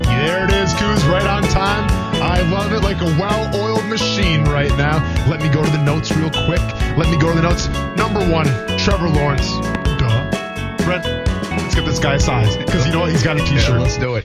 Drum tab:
HH |x--x--x--x--x--x--x--x--x-----|x--x--x--x--x--x--x--x--x--x--|x--x--x--x--x--x--x--x--x--x--|x--x--x--x--x--x--x--x--x--x--|
SD |------------o-----o-----o--o--|---o-----o--o-----o-----------|------------o--o--o-----o-----|------------o-----o--------o--|
FT |-----------------------------o|------------------------------|------------------------------|------------------------------|
BD |o-----o-----------------o-----|o-----o-----------------o--o--|o-----o-----------------o--o--|o-----o-----------------o--o--|

HH |x--x--x--x--x--x--x--x--------|x--x--x--x--x--x--x--x--x--x--|
SD |---o--------o-----o-----o-o-o-|---------o--o-----o-----------|
FT |------------------------------|------------------------------|
BD |o-----o-----------------o-----|o-----o-----------------o--o--|